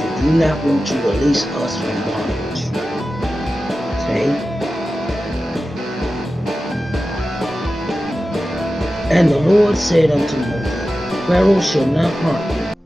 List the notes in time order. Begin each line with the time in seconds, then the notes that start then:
Already playing: B2 F#3 B3
0.19 E3 B3 E4, kick, tambourine
0.42 G2 D3 G3, kick, snare, open hi-hat
0.57 tambourine
0.68 tambourine
0.80 tambourine
0.89 A2 E3 A3, snare, open hi-hat, tambourine
1.02 tambourine
1.12 D3 A3 D4, kick, tambourine
1.26 tambourine
1.34 E2 B2 E3, snare, open hi-hat, tambourine
1.59 tambourine
1.70 tambourine
1.81 A2 E3 A3, snare, tambourine
1.94 snare, tambourine
2.06 snare, tambourine
2.16 snare, tambourine
2.28 E2 B2 E3, kick, snare, open hi-hat, tambourine
2.51 E2 B2, tambourine
2.73 D3 A3 D4, snare, open hi-hat, tambourine
2.78 G4
2.98 E2 B2 B4, tambourine
3.20 E2 B2 E3 G4, kick, snare, open hi-hat, tambourine
3.45 B2 F#3 B3, kick, tambourine
3.69 E4, snare, open hi-hat, tambourine
3.91 E3 B3 E4, kick
4.15 D3 A3 D4, snare, open hi-hat, tambourine
4.39 E2 B2, tambourine
4.60 E2 B2 E3, snare, open hi-hat, tambourine
4.86 tambourine
5.08 A2 E3 A3, kick, snare, open hi-hat, tambourine
5.30 E2 B2 E3, kick, tambourine
5.54 E2 B2, snare, open hi-hat, tambourine
5.77 B2 F#3 B3
6.00 E2 B2 E3, kick, snare, open hi-hat, tambourine
6.24 E2 B2, tambourine
6.46 D3 A3 D4, snare, open hi-hat, tambourine
6.70 E2 B2 G5, tambourine
6.93 E2 B2 E3, kick, snare, open hi-hat, tambourine
7.16 B2 F#3 B3 E5, kick
7.41 D5, snare, open hi-hat, tambourine
7.63 E3 B3 E4, kick
7.67 B4
7.87 D3 A3 D4 G4, snare, open hi-hat, tambourine
8.10 E2 B2 E4, tambourine
8.33 E2 B2 E3 D4, snare, open hi-hat, tambourine
8.58 E4, tambourine
8.79 A2 E3 A3, kick, snare, open hi-hat, tambourine
9.04 E2 B2 E3, kick, tambourine
9.27 E2 B2, snare, open hi-hat, tambourine
9.49 B2 F#3 B3, tambourine
9.71 E2 B2 E3, kick, snare, crash, tambourine
9.94 E2 B2, tambourine
10.16 D3 A3 D4, tambourine
10.20 snare, open hi-hat
10.40 E2 B2 G5, tambourine
10.63 E2 B2 E3, kick, snare, open hi-hat, tambourine
10.86 B2 F#3 B3 E5, kick, tambourine
11.10 D5, snare, open hi-hat, tambourine
11.33 E3 B3 E4 B4, kick, crash
11.57 D3 A3 D4 G4, snare, tambourine
11.80 E2 B2 E4, tambourine
12.03 E2 B2 E3 D4, snare, open hi-hat, tambourine
12.26 E4, tambourine
12.49 A2 E3 A3, kick, snare, open hi-hat, tambourine